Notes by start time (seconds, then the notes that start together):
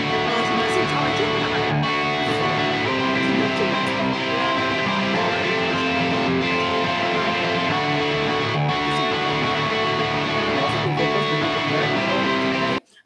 Already playing: A2
0.00 D3 A3 F#4
0.10 D3 A3 F#4
0.24 D2 A2 D3 A3
0.29 F#4
0.39 D3 A3 F#4
0.54 A2 D3 A3 F#4
0.68 D3 A3 F#4
0.81 D2 A2 D3 A3 F#4
1.10 A2 D3 A3
1.14 F#4
1.40 D2 A2 D3 A3 F#4
1.54 D3 A3 F#4
1.70 muted overdriven electric guitar stroke
1.83 D3 A3 F#4
2.27 A2 D3 A3 F#4
2.41 D3 A3 F#4
2.56 D2 A2 D3 A3 F#4
2.71 D3 A3 F#4
2.85 C3 G3 C4 E4 G4 C5
2.99 E4 G4 C5
3.03 C4
3.13 C3 G3 C4 E4 G4
3.17 C5
3.42 C4 E4 G4 C5
3.71 C3 G3 C4 E4 G4 C5
3.85 C4 E4 G4 C5
4.00 muted overdriven electric guitar stroke
4.13 E4 G4 C5
4.17 C4
4.57 C4 E4 G4 C5
4.71 C4 E4 G4 C5
4.85 C3 G3 C4 E4 G4
4.89 C5
5.00 C4 E4 G4 C5
5.14 F2 C3 F3 A3 C4 F4
5.28 F3 A3 C4 F4
5.41 F2 C3 F3 A3 C4 F4
5.70 F3 A3 C4 F4
5.99 F2 C3 F3 A3 C4 F4
6.13 A3 C4 F4
6.17 F3
6.27 muted overdriven electric guitar stroke
6.41 A3 C4 F4
6.45 F3
6.84 F3 A3 C4 F4
6.99 F3 A3 C4 F4
7.14 F2 C3 F3 A3 C4 F4
7.27 F3 A3 C4 F4
7.42 F3 A3 C4 F4
7.55 F3 A3 C4 F4
7.69 D2 A2 D3 A3 F#4
7.97 A2 D3 A3
8.01 F#4
8.26 D2 A2 D3 A3 F#4
8.40 A3 F#4
8.44 D3
8.55 muted overdriven electric guitar stroke
8.69 D3 A3 F#4
9.11 A2 D3 A3 F#4
9.25 A3 F#4
9.29 D3
9.41 D2 A2 D3 A3 F#4
9.55 D3 A3 F#4
9.69 A2 D3 A3 F#4
9.83 D3 A3 F#4
9.97 D2 A2 D3 A3 F#4
10.26 A2 D3 A3 F#4
10.55 D2 A2 D3 A3 F#4
10.69 D3 A3 F#4
10.84 muted overdriven electric guitar stroke
10.97 D3 A3 F#4
11.40 A2 D3 A3 F#4
11.54 D3 A3 F#4
11.66 D2 A2 D3 A3
11.70 F#4
11.81 D3 A3 F#4
11.95 C3 G3 C4 E4 G4 C5
12.10 C4 E4 G4 C5
12.23 C3 G3 C4 E4 G4 C5
12.52 C4 E4 G4 C5